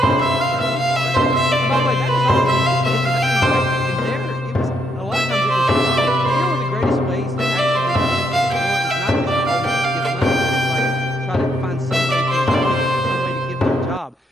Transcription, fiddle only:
0.02 0.20 C5 medium
0.20 0.43 E5 medium
0.41 0.59 F5 medium
0.60 0.77 E5 medium
0.77 0.97 F5 medium
0.96 1.15 E5 medium
1.14 1.34 C5 medium
1.34 1.53 E5 loud
1.52 1.70 D5 medium
1.71 1.81 C5 medium
1.79 1.87 D5 medium
1.86 2.10 C5 medium
2.08 2.29 B4 medium
2.28 2.46 C5 loud
2.47 2.68 E5 medium
2.66 2.84 F5 loud
2.84 3.06 E5 medium
3.05 3.24 F5 loud
3.22 3.43 G5 loud
3.42 4.36 C5 medium
5.12 5.30 E5 medium
5.30 5.48 D5 medium
5.49 5.69 C5 medium
5.68 5.99 E5 loud
5.97 6.08 D5 medium
6.07 6.25 B4 medium
6.25 6.65 C5 medium
7.40 7.60 E5 medium
7.59 7.78 D5 medium
7.77 7.87 C5 medium
7.88 7.97 F5 medium
7.95 8.32 E5 loud
8.33 8.50 F5 medium
8.53 8.92 G5 medium
8.90 9.09 E5 medium
9.27 9.45 D5 medium
9.47 9.64 F5 medium
9.65 9.86 G5 medium
9.84 10.03 F5 medium
10.04 10.12 F5 medium
10.21 11.12 G5 loud
11.92 12.09 E5 loud
12.11 12.20 D5 medium
12.31 12.47 C5 medium
12.49 12.56 C5 medium
12.54 12.64 D5 medium
12.62 13.42 C5 medium

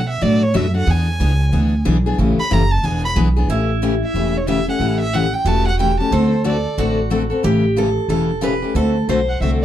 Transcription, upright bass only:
0.00 0.21 B2 medium
0.22 0.54 A2 medium
0.54 0.86 F#2 medium
0.87 1.19 E2 loud
1.20 1.52 C#2 medium
1.52 1.84 D2 medium
1.86 2.18 B1 medium
2.18 2.37 A1 loud
2.38 muted upright bass stroke soft
2.51 2.83 F#1 medium
2.83 3.15 E1 medium
3.16 3.48 B1 loud
3.48 4.01 A1 medium
4.14 4.67 E1 medium
4.80 5.33 A1 medium
5.45 5.98 E1 medium
6.11 6.64 D2 medium
6.78 7.30 A1 medium
7.44 7.96 A1 medium
8.08 8.61 E1 medium
8.74 9.01 D2 medium
9.08 9.36 B1 medium
9.40 9.65 C2 medium

